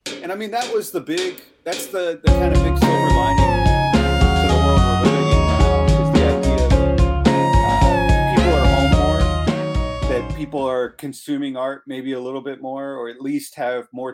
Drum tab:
HH |x---x---x---x---|x-x-x-x-x-x-x-xx|x-x-x-x-x-x-xxxx|x-x-x-x-x-x-xxox|
SD |----------------|----o-------o-o-|----o--o----o---|----o--o----o---|
BD |----------------|o-o---o-o-o---o-|--o---o-o-o-----|o-o---o-o-o---o-|

HH |x-x-x-x-x-x-x-xx|
SD |----o-------o-o-|
BD |o-o---o-o-o---o-|